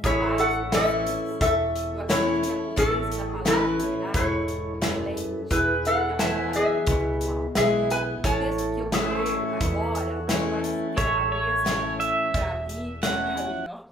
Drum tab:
HH |xxxxxxxx|xxxxxxxx|xxxxxxxx|xxxxxxxx|
SD |--o---o-|--o---o-|--o---o-|--o---o-|
BD |o---o---|o---o---|o---o---|o---o---|

HH |x-xxxxxx|
SD |--o---o-|
BD |o---o---|